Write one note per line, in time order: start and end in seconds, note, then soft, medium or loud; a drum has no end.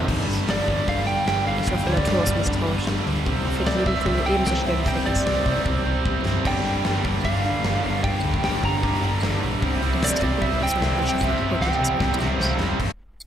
0.07 0.20 G1 loud
0.07 0.26 G2 loud
0.07 0.26 D3 loud
0.07 0.28 G3 loud
0.07 kick loud
0.07 crash loud
0.27 0.40 G1 medium
0.27 0.47 G2 medium
0.27 0.47 D3 medium
0.27 0.48 G3 medium
0.27 snare soft
0.27 open hi-hat medium
0.47 0.60 G1 medium
0.47 0.66 G2 medium
0.47 0.66 D3 medium
0.47 0.67 G3 medium
0.47 0.86 D5 loud
0.47 snare loud
0.47 open hi-hat loud
0.67 0.80 G1 medium
0.67 0.86 G2 medium
0.67 0.87 D3 loud
0.67 0.88 G3 medium
0.67 kick medium
0.67 open hi-hat medium
0.87 1.12 G1 medium
0.87 1.06 G2 loud
0.87 1.06 D3 loud
0.87 1.08 G3 loud
0.87 1.06 F5 loud
0.87 kick loud
0.87 open hi-hat medium
1.07 1.25 G2 loud
1.07 1.26 D3 medium
1.07 1.28 G3 loud
1.07 1.27 G5 loud
1.07 open hi-hat medium
1.26 1.39 G1 medium
1.26 1.46 G2 medium
1.26 1.46 D3 medium
1.26 1.48 G3 medium
1.26 1.46 G5 loud
1.26 snare loud
1.26 open hi-hat medium
1.47 1.59 G1 loud
1.47 1.65 G2 loud
1.47 1.66 D3 loud
1.47 1.68 G3 loud
1.47 1.68 F5 medium
1.47 open hi-hat medium
1.66 1.79 G1 medium
1.66 1.86 G2 loud
1.66 1.87 D3 loud
1.66 1.88 G3 loud
1.66 1.88 G5 loud
1.66 kick loud
1.66 open hi-hat medium
1.87 1.99 D2 loud
1.87 2.05 G2 medium
1.87 2.06 D3 medium
1.87 2.08 G3 loud
1.87 2.43 D5 medium
1.87 snare soft
1.87 open hi-hat medium
1.97 kick loud
2.06 2.19 G1 medium
2.06 2.26 G2 medium
2.06 2.26 D3 medium
2.06 2.28 G3 medium
2.06 snare loud
2.06 open hi-hat loud
2.27 2.45 G2 medium
2.27 2.39 G2 loud
2.27 2.46 D3 loud
2.27 2.47 G3 loud
2.27 kick medium
2.27 open hi-hat medium
2.46 2.59 G1 loud
2.46 2.65 G2 loud
2.46 2.66 D3 loud
2.46 2.67 G3 loud
2.46 kick loud
2.46 open hi-hat medium
2.66 2.79 G1 loud
2.66 2.85 G2 medium
2.66 2.86 D3 loud
2.66 2.87 G3 loud
2.66 open hi-hat medium
2.86 2.98 G1 loud
2.86 3.04 G2 medium
2.86 3.05 D3 medium
2.86 3.07 G3 medium
2.86 snare loud
2.86 open hi-hat medium
3.06 3.28 D2 medium
3.06 3.25 G2 medium
3.06 3.25 D3 loud
3.06 3.26 G3 loud
3.06 open hi-hat medium
3.26 3.38 C2 loud
3.26 3.46 C3 loud
3.26 3.46 G3 loud
3.26 3.47 C4 loud
3.26 kick loud
3.26 open hi-hat medium
3.46 3.58 C2 loud
3.46 3.65 C3 medium
3.46 3.66 G3 medium
3.46 3.67 C4 loud
3.46 snare soft
3.46 open hi-hat medium
3.66 3.78 C2 loud
3.66 3.85 C3 medium
3.66 3.85 G3 medium
3.66 3.86 C4 medium
3.66 3.87 D5 medium
3.66 snare loud
3.66 open hi-hat medium
3.85 3.98 C2 medium
3.85 4.04 C3 medium
3.85 4.06 G3 medium
3.85 4.05 C4 loud
3.85 4.27 E5 loud
3.85 kick medium
3.85 open hi-hat medium
4.05 4.30 C2 medium
4.05 4.24 C3 loud
4.05 4.25 G3 loud
4.05 4.25 C4 loud
4.05 kick loud
4.05 open hi-hat medium
4.25 4.44 C3 loud
4.25 4.46 G3 loud
4.25 4.46 C4 loud
4.25 4.46 G5 loud
4.25 open hi-hat medium
4.46 4.58 C2 medium
4.46 4.64 C3 medium
4.46 4.66 G3 loud
4.46 4.65 C4 medium
4.46 4.67 G5 loud
4.46 snare loud
4.46 open hi-hat medium
4.65 4.78 C2 loud
4.65 4.84 C3 loud
4.65 4.86 G3 loud
4.65 4.86 C4 loud
4.65 4.88 E5 medium
4.65 open hi-hat medium
4.85 4.98 C2 loud
4.85 5.04 C3 loud
4.85 5.06 G3 loud
4.85 5.06 C4 loud
4.85 5.07 G5 loud
4.85 kick loud
4.85 open hi-hat medium
5.05 5.18 G1 loud
5.05 5.24 C3 medium
5.05 5.26 G3 loud
5.05 5.26 C4 loud
5.05 5.61 D5 loud
5.05 open hi-hat medium
5.16 kick medium
5.26 5.38 C2 loud
5.26 5.44 C3 medium
5.26 5.46 G3 medium
5.26 5.46 C4 medium
5.26 snare loud
5.26 open hi-hat loud
5.45 5.64 C3 medium
5.45 5.58 C3 medium
5.45 5.66 G3 medium
5.45 5.66 C4 loud
5.45 kick medium
5.45 open hi-hat medium
5.65 5.78 C2 medium
5.65 5.84 C3 loud
5.65 5.85 G3 loud
5.65 5.85 C4 loud
5.65 kick loud
5.85 5.97 C2 medium
5.85 6.03 C3 loud
5.85 6.05 G3 medium
5.85 6.05 C4 loud
6.04 6.17 C2 loud
6.04 6.23 C3 medium
6.04 6.25 G3 medium
6.04 6.25 C4 loud
6.04 kick loud
6.24 6.37 G2 loud
6.24 6.43 C3 loud
6.24 6.45 G3 loud
6.24 6.44 C4 loud
6.24 snare medium
6.45 6.57 G1 medium
6.45 6.65 G2 loud
6.45 6.65 D3 loud
6.45 6.66 G3 loud
6.45 7.25 A#3 loud
6.45 7.26 D4 loud
6.45 7.02 G5 loud
6.45 kick loud
6.45 splash medium
6.45 crash loud
6.65 6.77 G1 medium
6.65 6.84 G2 medium
6.65 6.84 D3 medium
6.65 6.86 G3 medium
6.65 snare soft
6.65 open hi-hat medium
6.85 6.97 G1 medium
6.85 7.04 G2 medium
6.85 7.04 D3 loud
6.85 7.05 G3 medium
6.85 snare loud
6.85 open hi-hat medium
7.04 7.16 G1 loud
7.04 7.23 G2 medium
7.04 7.23 D3 medium
7.04 7.25 G3 loud
7.04 kick loud
7.04 open hi-hat medium
7.24 7.48 G1 medium
7.24 7.43 G2 loud
7.24 7.43 D3 loud
7.24 7.45 G3 loud
7.24 8.03 A#3 loud
7.24 8.03 D4 medium
7.24 8.00 F5 loud
7.24 kick loud
7.24 open hi-hat loud
7.44 7.62 G2 medium
7.44 7.63 D3 medium
7.44 7.64 G3 loud
7.44 open hi-hat medium
7.64 7.76 G1 loud
7.64 7.82 G2 medium
7.64 7.83 D3 medium
7.64 7.85 G3 medium
7.64 snare loud
7.64 open hi-hat medium
7.84 7.96 G1 loud
7.84 8.02 G2 loud
7.84 8.03 D3 loud
7.84 8.04 G3 medium
7.84 open hi-hat medium
8.03 8.16 G1 loud
8.03 8.22 G2 loud
8.03 8.22 D3 loud
8.03 8.23 G3 loud
8.03 8.83 A#3 loud
8.03 8.83 D4 loud
8.03 8.43 G5 loud
8.03 kick loud
8.03 open hi-hat medium
8.23 8.36 D2 medium
8.23 8.42 G2 loud
8.23 8.42 D3 loud
8.23 8.44 G3 loud
8.23 open hi-hat medium
8.34 kick medium
8.43 8.55 G1 medium
8.43 8.61 G2 medium
8.43 8.62 D3 medium
8.43 8.63 G3 medium
8.43 8.64 G5 loud
8.43 snare loud
8.43 open hi-hat loud
8.62 8.82 G2 medium
8.62 8.76 G2 loud
8.62 8.82 D3 medium
8.62 8.84 G3 loud
8.62 9.39 A#5 loud
8.62 kick medium
8.62 open hi-hat medium
8.83 8.95 G1 loud
8.83 9.01 G2 medium
8.83 9.02 D3 loud
8.83 9.03 G3 loud
8.83 9.62 A#3 medium
8.83 9.62 D4 medium
8.83 kick loud
8.83 open hi-hat loud
9.02 9.15 G1 medium
9.02 9.21 G2 medium
9.02 9.22 D3 loud
9.02 9.23 G3 loud
9.02 open hi-hat medium
9.22 9.35 G1 loud
9.22 9.41 G2 medium
9.22 9.42 D3 medium
9.22 9.43 G3 medium
9.22 snare loud
9.22 open hi-hat medium
9.42 9.55 A#1 medium
9.42 9.61 G2 medium
9.42 9.61 D3 loud
9.42 9.63 G3 loud
9.42 open hi-hat medium
9.62 9.75 C2 medium
9.62 9.81 C3 loud
9.62 9.82 G3 loud
9.62 9.83 C4 loud
9.62 10.43 E4 loud
9.62 kick loud
9.62 open hi-hat medium
9.82 9.94 C2 loud
9.82 10.01 C3 medium
9.82 10.02 G3 medium
9.82 10.03 C4 loud
9.82 open hi-hat medium
10.01 10.14 C2 medium
10.01 10.21 C3 medium
10.01 10.22 G3 medium
10.01 10.22 C4 loud
10.01 10.22 D5 loud
10.01 snare loud
10.01 open hi-hat medium
10.21 10.34 C2 medium
10.21 10.40 C3 medium
10.21 10.41 G3 medium
10.21 10.41 C4 medium
10.21 10.43 D5 medium
10.21 kick medium
10.21 open hi-hat medium
10.41 10.65 C2 loud
10.41 10.60 C3 loud
10.41 10.61 G3 loud
10.41 10.61 C4 loud
10.41 11.21 E4 loud
10.41 10.62 E5 loud
10.41 kick loud
10.41 open hi-hat medium
10.61 10.79 C3 loud
10.61 10.81 G3 loud
10.61 10.81 C4 loud
10.61 11.08 G5 loud
10.61 open hi-hat medium
10.80 10.93 C2 medium
10.80 10.99 C3 medium
10.80 11.01 G3 medium
10.80 11.00 C4 medium
10.80 snare loud
10.80 open hi-hat medium
11.00 11.13 C2 loud
11.00 11.19 C3 loud
11.00 11.20 G3 medium
11.00 11.21 C4 loud
11.00 open hi-hat medium
11.09 11.23 G5 medium
11.20 11.33 C2 loud
11.20 11.40 C3 loud
11.20 11.40 G3 loud
11.20 11.41 C4 loud
11.20 12.00 E4 loud
11.20 11.62 E5 loud
11.20 kick loud
11.20 snare medium
11.41 11.53 G1 medium
11.41 11.59 C3 medium
11.41 11.60 G3 medium
11.41 11.60 C4 loud
11.60 11.72 C2 medium
11.60 11.79 C3 medium
11.60 11.80 G3 medium
11.60 11.80 C4 medium
11.60 12.28 G5 loud
11.60 snare medium
11.80 11.99 C3 medium
11.80 11.93 C3 medium
11.80 11.99 G3 medium
11.80 12.00 C4 medium
12.00 12.12 C2 medium
12.00 12.18 C3 loud
12.00 12.19 G3 loud
12.00 12.19 C4 loud
12.00 12.79 E4 loud
12.00 kick loud
12.00 snare loud
12.20 12.32 C2 medium
12.20 12.38 C3 medium
12.20 12.39 G3 medium
12.20 12.39 C4 medium
12.20 snare medium
12.28 12.56 F5 loud
12.39 12.52 C2 medium
12.39 12.58 C3 medium
12.39 12.59 G3 medium
12.39 12.59 C4 medium
12.39 snare loud
12.59 12.71 F1 medium
12.59 12.78 C3 medium
12.59 12.78 G3 medium
12.59 12.79 C4 loud
12.59 snare loud
12.79 12.93 G1 medium
12.79 12.93 G2 loud
12.79 kick loud
12.79 crash loud